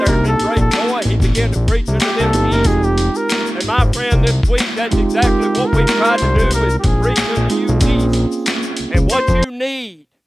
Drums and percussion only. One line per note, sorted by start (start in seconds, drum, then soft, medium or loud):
0.06 kick medium
0.06 closed hi-hat medium
0.06 shaker medium
0.25 shaker soft
0.39 closed hi-hat medium
0.57 kick medium
0.57 shaker soft
0.71 finger snap medium
0.71 snare loud
0.71 closed hi-hat medium
0.71 shaker medium
0.88 shaker soft
1.02 closed hi-hat medium
1.20 kick medium
1.20 snare soft
1.20 shaker soft
1.35 closed hi-hat medium
1.35 shaker medium
1.53 shaker soft
1.68 kick medium
1.68 closed hi-hat medium
1.86 shaker soft
2.00 finger snap medium
2.00 snare loud
2.00 closed hi-hat medium
2.00 shaker medium
2.19 shaker soft
2.33 closed hi-hat medium
2.33 shaker soft
2.52 snare soft
2.52 shaker soft
2.64 kick loud
2.64 closed hi-hat medium
2.64 shaker medium
2.83 shaker soft
2.98 closed hi-hat medium
3.15 shaker soft
3.30 finger snap medium
3.30 snare loud
3.30 closed hi-hat medium
3.30 shaker medium
3.46 shaker soft
3.61 closed hi-hat medium
3.78 kick medium
3.78 shaker soft
3.93 closed hi-hat medium
3.93 shaker medium
4.11 kick medium
4.11 shaker medium
4.27 closed hi-hat medium
4.43 kick medium
4.43 shaker soft
4.58 finger snap medium
4.58 snare loud
4.58 closed hi-hat medium
4.58 shaker medium
4.77 shaker soft
4.91 kick medium
4.91 closed hi-hat medium
4.91 shaker soft
5.10 shaker soft
5.22 kick loud
5.22 closed hi-hat medium
5.22 shaker medium
5.42 shaker soft
5.55 closed hi-hat medium
5.73 kick medium
5.73 shaker soft
5.87 finger snap medium
5.87 snare loud
5.87 closed hi-hat medium
5.87 shaker medium
6.05 shaker soft
6.18 closed hi-hat medium
6.36 kick medium
6.36 shaker soft
6.51 closed hi-hat medium
6.51 shaker medium
6.70 shaker medium
6.84 kick medium
6.84 closed hi-hat medium
7.03 shaker soft
7.16 finger snap medium
7.16 snare loud
7.16 closed hi-hat medium
7.16 shaker medium
7.35 shaker soft
7.50 closed hi-hat medium
7.50 shaker soft
7.68 shaker soft
7.81 kick loud
7.81 closed hi-hat medium
7.81 shaker medium
8.00 shaker soft
8.13 closed hi-hat medium
8.32 shaker soft
8.46 finger snap medium
8.46 snare loud
8.46 closed hi-hat medium
8.46 shaker medium
8.63 shaker soft
8.77 closed hi-hat medium
8.95 kick medium
8.95 shaker soft
9.10 closed hi-hat medium
9.10 shaker medium
9.27 kick medium
9.27 shaker medium